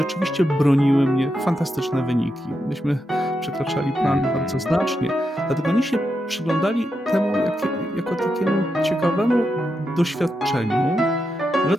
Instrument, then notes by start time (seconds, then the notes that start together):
grand piano
Already playing: C5
0.22 C#3 C#5
0.50 A4
0.78 E3 G#3 E4 G#4
0.93 E4
1.06 F#4
1.34 B2 F#3 A3 D#4 G#4
1.78 F#4
1.92 E2 E4
2.51 E3 G#3 B3
3.09 E3 G#3 B3 F#4 F#5
3.53 E4 E5
3.67 E3 G#4 G#5
3.95 F#4 F#5
4.24 G#3 E4 E5
4.66 D#4 D#5
4.80 F#3 C#4 C#5
5.09 D#4 D#5
5.37 E3 E4 E5
5.65 C#4 C#5
5.93 G#3 B3 B4
6.49 C#4 C#5
6.92 B3 B4
7.06 B3 D#4 D#5
7.34 A3 D#4 D#5
7.62 G#3 C#4 C#5
8.06 B3 B4
8.19 F#3 A#3 A#4
8.47 E3 C#4 C#5
8.75 D#3 D#4 D#5
9.02 E3 C#4 C#5
9.30 F#3 B3 B4
9.58 D#3
9.87 C#3
10.14 B2
10.41 C#3 G#4 G#5
10.70 F#4 F#5
10.98 E3 E4 E5
11.39 D4 D5
11.54 F#3 C#4 C#5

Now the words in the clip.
oczywiście broniły mnie fantastyczne wyniki. Myśmy przekraczali plany mm -hmm. bardzo znacznie. Dlatego oni się przyglądali temu jak, jako takiemu ciekawemu doświadczeniu, że